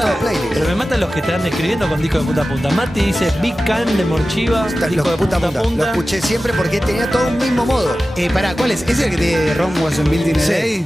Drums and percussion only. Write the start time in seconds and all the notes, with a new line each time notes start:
0.06 closed hi-hat, tambourine
0.21 closed hi-hat
0.34 snare, clap, tambourine
0.51 closed hi-hat
0.65 kick, open hi-hat
0.80 closed hi-hat
0.94 kick, closed hi-hat, tambourine
1.10 closed hi-hat
1.23 closed hi-hat, tambourine
1.39 closed hi-hat
1.53 snare, clap, tambourine
1.69 closed hi-hat
1.82 closed hi-hat, tambourine
1.98 closed hi-hat
2.12 kick, closed hi-hat
2.28 closed hi-hat
2.41 closed hi-hat, tambourine
2.57 closed hi-hat
2.69 snare, clap, tambourine
2.87 closed hi-hat
3.00 kick, closed hi-hat, tambourine
3.15 closed hi-hat
3.29 kick, closed hi-hat, tambourine
3.45 closed hi-hat
3.58 kick, closed hi-hat, tambourine
3.74 closed hi-hat
3.88 snare, clap, tambourine
4.04 closed hi-hat
4.17 kick, open hi-hat, tambourine
4.33 closed hi-hat
4.47 kick, closed hi-hat
4.63 closed hi-hat
4.76 closed hi-hat, tambourine
4.92 closed hi-hat
5.04 snare, clap, tambourine
5.21 closed hi-hat
5.35 kick, open hi-hat, tambourine
5.51 closed hi-hat
5.64 kick, closed hi-hat, tambourine
5.80 closed hi-hat
5.94 closed hi-hat, tambourine
6.10 closed hi-hat
6.23 snare, clap, tambourine
6.39 closed hi-hat
6.52 closed hi-hat, tambourine
6.68 closed hi-hat
6.82 kick, closed hi-hat, tambourine
6.98 closed hi-hat
7.11 closed hi-hat, tambourine
7.28 closed hi-hat
7.40 snare, clap, tambourine
7.57 closed hi-hat
7.71 kick, open hi-hat
7.87 closed hi-hat
8.00 kick, closed hi-hat, tambourine
8.16 closed hi-hat
8.29 kick, closed hi-hat, tambourine
8.45 closed hi-hat
8.58 snare, clap, tambourine
8.74 closed hi-hat
8.87 kick, closed hi-hat, tambourine
9.04 closed hi-hat
9.17 kick, closed hi-hat, tambourine
9.33 closed hi-hat
9.46 closed hi-hat, tambourine
9.62 closed hi-hat
9.75 snare, clap, tambourine
9.92 closed hi-hat
10.06 kick, open hi-hat
10.21 closed hi-hat
10.35 kick, closed hi-hat, tambourine